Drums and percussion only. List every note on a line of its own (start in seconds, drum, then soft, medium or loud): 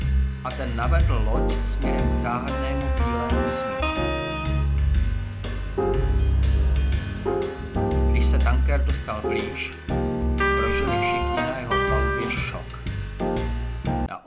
0.01 ride soft
0.50 hi-hat pedal medium
0.50 ride medium
0.83 ride soft
1.00 ride medium
1.49 cross-stick medium
1.49 hi-hat pedal soft
1.49 ride medium
1.82 ride soft
1.98 ride soft
2.48 hi-hat pedal medium
2.48 ride medium
2.81 kick soft
2.81 ride soft
2.97 ride medium
3.29 kick medium
3.29 ride medium
3.46 hi-hat pedal soft
3.80 kick soft
3.95 ride soft
4.45 hi-hat pedal soft
4.45 ride medium
4.78 ride soft
4.94 ride medium
5.44 cross-stick medium
5.44 hi-hat pedal soft
5.44 ride medium
5.93 ride medium
6.43 hi-hat pedal soft
6.43 ride medium
6.76 ride soft
6.92 ride medium
7.42 cross-stick soft
7.42 hi-hat pedal soft
7.42 ride soft
7.74 ride soft
7.91 ride soft
8.40 hi-hat pedal medium
8.40 ride medium
8.89 ride medium
9.39 cross-stick medium
9.39 hi-hat pedal soft
9.39 ride medium
9.72 ride soft
9.88 ride soft
10.22 kick soft
10.38 hi-hat pedal soft
10.38 ride medium
10.71 ride soft
10.87 ride medium
11.21 kick soft
11.37 cross-stick medium
11.37 hi-hat pedal medium
11.37 ride medium
11.71 ride soft
11.87 ride soft
12.20 snare soft
12.37 hi-hat pedal soft
12.37 ride medium
12.70 ride soft
12.86 ride medium
13.19 ride soft
13.36 cross-stick soft
13.36 hi-hat pedal soft
13.36 ride medium
13.85 ride soft